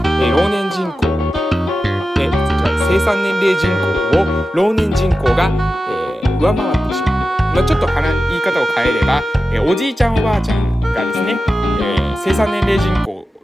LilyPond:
<<
  \new Staff \with { instrumentName = "Clean electric guitar" } { \time 4/4 \key ees \major \tempo 4 = 92 r16 <f' g' des''>16 r4 <f' g' des''>16 <f' g' des''>16 <f' g' des''>16 r16 <f' g' des''>16 r8. <f' g' des''>16 r16 | r16 <f' g' des''>16 r4 <f' g' des''>16 <f' g' des''>16 <f' g' des''>16 r16 <f' g' des''>16 r8. <f' g' des''>16 r16 | r16 <c' ges' bes'>16 r4 <c' ges' bes'>16 <c' ges' bes'>16 <c' ges' bes'>16 r16 <c' ges' bes'>16 r8. <c' ges' bes'>16 r16 | r16 <ees' g' bes'>16 r4 <ees' g' bes'>16 <ees' g' bes'>16 r8. <ees' g' bes'>16 r8 <ees' g' bes'>16 r16 |
<aes d' g'>16 r8 <aes d' g'>16 <aes d' g'>16 r8 <aes d' g'>16 <aes d' g'>16 r8 <aes d' g'>16 r8 <aes d' g'>16 r16 | }
  \new Staff \with { instrumentName = "Tenor saxophone" } { \time 4/4 \key ees \major g'8 g'4 r8 ees'8 f'4 g'8 | bes'2.~ bes'8 r8 | ges'8 ges'4 r8 ees'8 ges'4 aes'8 | bes'2.~ bes'8 r8 |
r8 bes'4 aes'8 f'4 f'8 d'8 | }
  \new Staff \with { instrumentName = "Slap bass" } { \clef bass \time 4/4 \key ees \major ees,8. r8. ees,8 r16 f,16 r16 g,16 r16 ees,16 des,16 d,16 | ees,8. r8. g,8 r16 ees,8 r8 ees,16 ges,,16 g,,16 | aes,,8. r8. aes,,8 r16 bes,,16 r16 c,16 r16 aes,,16 ees,,16 e,,16 | f,,8. r4 c,16 r16 f,,8 r8 f,,16 aes,,16 a,,16 |
bes,,8. r8. bes,,8 r16 des,16 r16 d,16 r16 bes,,16 aes,,16 a,,16 | }
>>